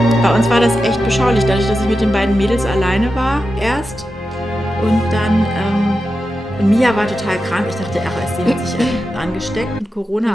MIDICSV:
0, 0, Header, 1, 6, 480
1, 0, Start_track
1, 0, Key_signature, -4, "minor"
1, 0, Tempo, 955414
1, 495, Time_signature, 6, 3, 24, 8
1, 1936, Tempo, 911854
1, 2416, Tempo, 888889
1, 3856, Tempo, 869565
1, 5162, End_track
2, 0, Start_track
2, 0, Title_t, "Violin section"
2, 0, Program_c, 0, 48
2, 0, Note_on_c, 0, 82, 106
2, 251, Note_off_c, 0, 82, 0
2, 258, Note_on_c, 0, 80, 88
2, 497, Note_off_c, 0, 80, 0
2, 505, Note_on_c, 0, 79, 84
2, 1686, Note_off_c, 0, 79, 0
2, 2185, Note_on_c, 0, 77, 61
2, 2404, Note_off_c, 0, 77, 0
2, 2426, Note_on_c, 0, 80, 67
2, 2663, Note_off_c, 0, 80, 0
2, 2671, Note_on_c, 0, 79, 73
2, 3128, Note_on_c, 0, 77, 68
2, 3137, Note_off_c, 0, 79, 0
2, 3369, Note_off_c, 0, 77, 0
2, 3375, Note_on_c, 0, 76, 69
2, 3850, Note_off_c, 0, 76, 0
2, 3858, Note_on_c, 0, 72, 59
2, 3978, Note_off_c, 0, 72, 0
2, 3988, Note_on_c, 0, 76, 62
2, 4093, Note_on_c, 0, 77, 62
2, 4105, Note_off_c, 0, 76, 0
2, 4802, Note_off_c, 0, 77, 0
2, 5064, Note_on_c, 0, 80, 63
2, 5162, Note_off_c, 0, 80, 0
2, 5162, End_track
3, 0, Start_track
3, 0, Title_t, "Violin section"
3, 0, Program_c, 1, 48
3, 0, Note_on_c, 1, 67, 74
3, 0, Note_on_c, 1, 73, 87
3, 478, Note_off_c, 1, 73, 0
3, 508, Note_on_c, 1, 76, 65
3, 1156, Note_off_c, 1, 67, 0
3, 1158, Note_off_c, 1, 76, 0
3, 1232, Note_on_c, 1, 72, 63
3, 1450, Note_off_c, 1, 72, 0
3, 1471, Note_on_c, 1, 70, 60
3, 1707, Note_off_c, 1, 70, 0
3, 1717, Note_on_c, 1, 68, 52
3, 1946, Note_off_c, 1, 68, 0
3, 1951, Note_on_c, 1, 72, 52
3, 1952, Note_on_c, 1, 68, 54
3, 3356, Note_off_c, 1, 68, 0
3, 3356, Note_off_c, 1, 72, 0
3, 3388, Note_on_c, 1, 67, 51
3, 3390, Note_on_c, 1, 72, 51
3, 4095, Note_off_c, 1, 67, 0
3, 4096, Note_off_c, 1, 72, 0
3, 4112, Note_on_c, 1, 72, 48
3, 4116, Note_on_c, 1, 68, 51
3, 4348, Note_on_c, 1, 65, 49
3, 4350, Note_off_c, 1, 68, 0
3, 4576, Note_off_c, 1, 65, 0
3, 4582, Note_on_c, 1, 65, 47
3, 4812, Note_off_c, 1, 72, 0
3, 4816, Note_off_c, 1, 65, 0
3, 4822, Note_on_c, 1, 63, 54
3, 4823, Note_on_c, 1, 72, 52
3, 5162, Note_off_c, 1, 63, 0
3, 5162, Note_off_c, 1, 72, 0
3, 5162, End_track
4, 0, Start_track
4, 0, Title_t, "Viola section"
4, 0, Program_c, 2, 48
4, 0, Note_on_c, 2, 61, 101
4, 0, Note_on_c, 2, 67, 72
4, 475, Note_off_c, 2, 61, 0
4, 506, Note_on_c, 2, 60, 68
4, 1818, Note_off_c, 2, 60, 0
4, 1820, Note_off_c, 2, 67, 0
4, 1941, Note_on_c, 2, 65, 57
4, 1943, Note_on_c, 2, 56, 56
4, 2639, Note_off_c, 2, 65, 0
4, 2640, Note_off_c, 2, 56, 0
4, 2661, Note_on_c, 2, 60, 39
4, 2662, Note_off_c, 2, 60, 0
4, 2662, Note_on_c, 2, 60, 50
4, 3358, Note_off_c, 2, 60, 0
4, 3370, Note_on_c, 2, 58, 53
4, 3372, Note_on_c, 2, 60, 53
4, 4087, Note_off_c, 2, 60, 0
4, 4101, Note_off_c, 2, 58, 0
4, 4103, Note_on_c, 2, 56, 51
4, 4105, Note_on_c, 2, 60, 48
4, 4807, Note_off_c, 2, 56, 0
4, 4808, Note_off_c, 2, 60, 0
4, 4820, Note_on_c, 2, 56, 53
4, 4820, Note_on_c, 2, 60, 50
4, 5162, Note_off_c, 2, 56, 0
4, 5162, Note_off_c, 2, 60, 0
4, 5162, End_track
5, 0, Start_track
5, 0, Title_t, "Cello section"
5, 0, Program_c, 3, 48
5, 0, Note_on_c, 3, 46, 104
5, 478, Note_off_c, 3, 46, 0
5, 498, Note_on_c, 3, 48, 73
5, 1814, Note_off_c, 3, 48, 0
5, 1939, Note_on_c, 3, 41, 61
5, 3350, Note_off_c, 3, 41, 0
5, 3369, Note_on_c, 3, 43, 54
5, 4085, Note_off_c, 3, 43, 0
5, 4098, Note_on_c, 3, 41, 51
5, 4816, Note_on_c, 3, 44, 57
5, 4819, Note_off_c, 3, 41, 0
5, 5162, Note_off_c, 3, 44, 0
5, 5162, End_track
6, 0, Start_track
6, 0, Title_t, "Double bass section"
6, 0, Program_c, 4, 48
6, 0, Note_on_c, 4, 34, 92
6, 476, Note_off_c, 4, 34, 0
6, 499, Note_on_c, 4, 36, 71
6, 1814, Note_off_c, 4, 36, 0
6, 1942, Note_on_c, 4, 29, 58
6, 3351, Note_off_c, 4, 29, 0
6, 3370, Note_on_c, 4, 31, 53
6, 4086, Note_off_c, 4, 31, 0
6, 4100, Note_on_c, 4, 29, 52
6, 4820, Note_off_c, 4, 29, 0
6, 4824, Note_on_c, 4, 32, 54
6, 5162, Note_off_c, 4, 32, 0
6, 5162, End_track
0, 0, End_of_file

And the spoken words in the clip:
bei uns war das echt beschaulich, dadurch, dass ich mit den beiden Mädels alleine war erst und dann ähm, und Mia war total krank. Ich dachte die hat sich angesteckt mit Corona, mhm.